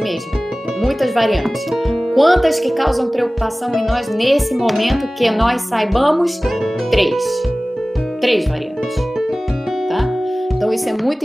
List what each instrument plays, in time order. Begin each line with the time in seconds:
Already playing: steel-string acoustic guitar F#2 F#3 A#3
0.01 steel-string acoustic guitar C#5
0.17 steel-string acoustic guitar C#5
0.32 steel-string acoustic guitar F#2 G#4, kick
0.52 steel-string acoustic guitar C#5
0.65 steel-string acoustic guitar E4 C#5
0.84 steel-string acoustic guitar F#2 G#4, kick
1.02 steel-string acoustic guitar C#5
1.21 steel-string acoustic guitar C#5
1.34 steel-string acoustic guitar F#2 G#4, kick
1.55 steel-string acoustic guitar C#5
1.67 steel-string acoustic guitar E4
1.71 steel-string acoustic guitar A#4
1.85 steel-string acoustic guitar F#2 A#3, kick
2.36 steel-string acoustic guitar F#2, kick
2.68 steel-string acoustic guitar E4
2.86 steel-string acoustic guitar F#2, kick
3.18 steel-string acoustic guitar C#4
3.37 steel-string acoustic guitar F#2, kick
3.68 steel-string acoustic guitar C#4
3.73 steel-string acoustic guitar E5
3.87 steel-string acoustic guitar F#2 C#5, kick
4.07 steel-string acoustic guitar A4
4.24 steel-string acoustic guitar C#5
4.39 steel-string acoustic guitar F#2 A4, kick
4.59 steel-string acoustic guitar F#4
4.75 steel-string acoustic guitar E4
4.90 steel-string acoustic guitar F#2 C#4, kick
5.22 steel-string acoustic guitar F#3
5.40 steel-string acoustic guitar F#2, kick
5.72 steel-string acoustic guitar C#5
5.92 steel-string acoustic guitar F#2 E4, kick
6.42 steel-string acoustic guitar G#2 A4 C#5, kick
6.60 steel-string acoustic guitar A4 C#5
6.74 steel-string acoustic guitar A#2
6.78 steel-string acoustic guitar F#4 B4
6.93 steel-string acoustic guitar B2 F#4 B4, kick
7.11 steel-string acoustic guitar B4
7.25 steel-string acoustic guitar A4
7.45 steel-string acoustic guitar B2, kick
7.76 steel-string acoustic guitar A4
7.95 steel-string acoustic guitar B2 D#4, kick
8.46 steel-string acoustic guitar B2, kick
8.77 steel-string acoustic guitar A4
8.83 steel-string acoustic guitar C#5
8.96 steel-string acoustic guitar B2 B4, kick
9.16 steel-string acoustic guitar A4
9.29 steel-string acoustic guitar D#4 F#4
9.48 steel-string acoustic guitar B2 C#4, kick
9.67 steel-string acoustic guitar F#4
9.99 steel-string acoustic guitar B2, kick
10.50 steel-string acoustic guitar B2, kick
10.82 steel-string acoustic guitar D#4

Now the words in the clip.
mesmo. Muitas variantes. Quantas que causam preocupação em nós nesse momento que nós saibamos? Três. Três variantes. Tá? Então, isso é muito